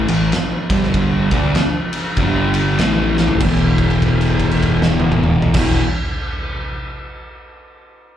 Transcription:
0.08 A1 A2 E3, ride
0.32 snare, ride
0.70 G1 G2 D3 G3, kick, ride
0.83 snare
0.94 kick, ride
1.31 D2 D3 A3 D4, kick, ride
1.55 snare, ride
1.93 ride
2.17 G1 G2 D3 G3, kick, ride
2.54 ride
2.79 A1 A2 E3 A3, snare, ride
3.17 snare
3.28 floor tom
3.40 E1 E2 B2, kick, crash
3.45 E3
3.78 kick, crash
3.90 crash
4.02 kick, crash
4.21 crash
4.39 kick, crash
4.51 crash
4.62 kick, crash
4.82 snare
5.00 high tom
5.12 mid tom
5.23 mid tom
5.42 floor tom
5.54 E1 E2 B2, kick, snare, crash
5.58 E3

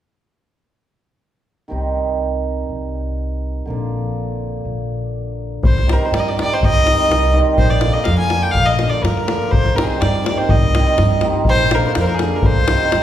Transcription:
1.68 C2 D#3 G3 C4 D#4
2.69 C2
3.66 A#1 D3 F3 A#3
3.70 D4
4.65 A#1
5.63 C2 C5, davul low
5.78 davul high
5.87 D#3 G3 C4 D#4, davul high
5.92 A#4
6.05 C5
6.11 G2 D5, davul high
6.20 D#5
6.29 D5, davul high
6.36 D#3 G3 C4 D#4, davul high
6.41 D5
6.54 C5
6.60 C2 D#5, davul low
6.76 davul high
6.84 D#3 G3 C4 D#4, davul high
7.09 C2, davul high
7.23 davul high
7.32 D#3 G3 C4 D#4
7.57 A#1 C5, davul low
7.70 D5, davul high
7.81 D3 F3 A#3 D4, davul high
7.93 D#5
8.04 F2 F5, davul high
8.18 G#5, davul high
8.29 D3 F3 A#3 D4, davul high
8.42 G5
8.51 F5, davul low
8.55 A#1
8.66 D#5, davul high
8.78 D3 F3 A#3 D4, davul high
8.90 D5
9.02 G2 A#4, davul high
9.17 davul high
9.27 D3 F3 A#3 D4, davul high
9.42 davul high
9.51 C2 C5, davul low
9.66 davul high
9.75 D#3 G3 C4 D#4 A#4, davul high
9.82 G#4 A#4
9.89 C5
10.01 G2 D5, davul high
10.15 davul high
10.24 D#3 G3 C4 D#4 D5, davul high
10.38 C5
10.49 C2 D#5, davul low
10.63 davul high
10.74 D#3 G3 C4 D#4, davul high
10.98 G2, davul high
11.11 davul high
11.21 D#3 G3 C4 D#4, davul high
11.45 A#1, davul low
11.49 C5
11.60 davul high
11.71 D3 F3 A#3 D4 A#4, davul high
11.87 C5
11.95 F2, davul high
12.00 A#4 C5
12.07 A#4, davul high
12.14 G#4
12.19 D3 F3 A#3 D4, davul high
12.35 A#4
12.43 C2 C5, davul low
12.68 D#3 G3 C4 D#4, davul high
12.92 G2, davul high

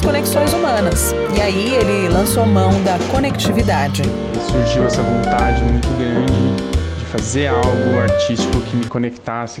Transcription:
0.02 G2 G3 A#3 D4 F4 A4, kick, ride
0.32 A#3 F4 G4 D5, ride
0.46 F2, kick, snare, hi-hat pedal, ride
0.77 A3 D4 F4 C5, ride
0.91 D2 G3 D4 F4 A#4, kick, ride
1.25 F3 A#3 D4 A4
1.36 F2 F3 A#3 D4 G4, kick, snare, hi-hat pedal, ride
1.66 A3 D4 C5, ride
1.70 F4
1.80 A2 A3 D#4 G4 C5, kick, ride
2.11 G3 A3 C4 D#4 G4 A#4, kick, crash
2.25 G2, hi-hat pedal
2.58 G3 C4 D#4 A4
2.66 F#2 F#4, snare
2.72 D3 A3 C4 G4
2.85 snare
2.99 snare
3.14 A2, floor tom, hi-hat pedal
3.29 floor tom
3.44 G3 A#3 D4 F4 C5, floor tom
3.59 G2, kick, crash
4.03 D2 G3 A#3 D4 F4 A4, kick, hi-hat pedal, ride
4.34 D3 G3 A#3 F4, muted upright bass stroke, ride
4.49 A#1, kick, ride
4.53 D5
4.79 G3 A#3 D4 F4 A4 D#5
4.93 G1 F5, kick, hi-hat pedal, ride
5.23 F#5, ride
5.38 C2 G3 C4 C#4 E4 A#4 G5, kick, ride
5.69 kick
5.83 E2 C#3 A#3 E4, kick, hi-hat pedal, ride
6.15 G3 C4 C#4 E4 A#4
6.28 G2, kick, ride
6.58 muted upright bass stroke, ride
6.73 E2, kick, hi-hat pedal, ride
7.18 F2, kick, ride
7.49 E3 A3 C4 F4 A#4
7.63 G2 G3 C4 E4 F4 A4 C5, kick, hi-hat pedal, ride
7.93 C#5
8.07 F2 D5, kick, ride
8.38 G3 C4 E4 F4 G4, snare
8.52 A2, kick, hi-hat pedal, ride
8.83 ride

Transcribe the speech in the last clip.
conexões humanas. E aí ele lançou mão da conectividade. E surgiu essa vontade muito grande de fazer algo artístico que me conectasse